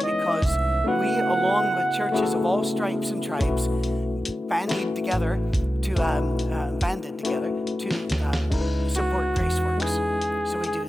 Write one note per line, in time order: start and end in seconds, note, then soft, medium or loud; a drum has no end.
0.00 0.82 E3 medium
0.00 0.87 G#3 medium
0.00 3.36 B3 medium
0.00 0.80 C#4 medium
0.00 0.86 C#4 medium
0.00 0.86 D#4 medium
0.00 0.87 E4 medium
0.00 0.87 B4 medium
0.00 0.54 C#5 medium
0.00 0.47 D#5 medium
0.00 closed hi-hat soft
0.42 0.82 C2 medium
0.42 0.90 E5 medium
0.42 kick medium
0.42 closed hi-hat soft
0.84 3.38 C#3 medium
0.84 1.80 A3 medium
0.84 3.38 A3 medium
0.84 1.80 C#4 medium
0.84 0.92 D#4 medium
0.84 3.38 E4 medium
0.84 1.81 F#4 medium
0.84 1.82 B4 medium
0.88 2.57 F#5 loud
0.93 1.84 E4 medium
2.12 3.07 A3 medium
2.12 3.08 C#4 medium
2.12 3.08 E4 medium
2.12 3.09 F#4 medium
2.12 2.21 G#4 medium
2.23 3.13 A4 loud
3.39 4.22 B1 medium
3.39 4.35 A3 medium
3.39 4.35 C#4 medium
3.39 4.36 E4 medium
3.39 4.36 F#4 medium
3.39 4.37 B4 medium
3.39 kick loud
3.39 closed hi-hat medium
3.83 closed hi-hat soft
4.25 muted fingered electric bass stroke soft
4.25 closed hi-hat medium
4.68 5.63 A3 medium
4.68 5.63 C#4 medium
4.68 5.64 E4 medium
4.68 5.64 F#4 medium
4.68 5.65 B4 medium
4.68 snare loud
4.68 closed hi-hat medium
5.11 5.50 A1 medium
5.11 closed hi-hat soft
5.53 5.92 C2 medium
5.53 kick medium
5.53 closed hi-hat medium
5.96 6.78 B1 medium
5.96 6.91 A3 medium
5.96 6.91 C#4 medium
5.96 6.03 D#4 medium
5.96 6.92 F#4 medium
5.96 6.93 B4 medium
5.96 kick loud
5.96 closed hi-hat medium
6.04 6.95 E4 medium
6.39 closed hi-hat soft
6.81 kick medium
6.81 closed hi-hat medium
7.23 8.18 A3 medium
7.23 8.19 C#4 medium
7.23 8.19 E4 medium
7.23 8.20 F#4 medium
7.23 8.20 B4 medium
7.23 closed hi-hat medium
7.67 closed hi-hat soft
7.91 snare medium
8.10 8.48 D2 medium
8.10 snare medium
8.10 closed hi-hat medium
8.33 snare medium
8.50 9.33 C#2 medium
8.50 9.46 G#3 medium
8.50 9.46 C#4 medium
8.50 9.47 D#4 medium
8.50 9.47 E4 medium
8.50 8.59 A#4 medium
8.50 kick medium
8.50 closed hi-hat medium
8.50 crash medium
8.61 9.51 B4 medium
8.95 9.83 F#4 medium
8.95 closed hi-hat soft
9.36 10.88 E2 medium
9.36 kick medium
9.36 closed hi-hat medium
9.77 10.73 G#3 medium
9.77 10.74 C#4 medium
9.77 10.74 D#4 medium
9.77 10.75 E4 medium
9.77 10.65 G#4 loud
9.77 closed hi-hat medium
9.82 10.75 B4 medium
9.82 finger snap medium
10.21 closed hi-hat soft
10.64 10.82 G#4 medium
10.64 closed hi-hat medium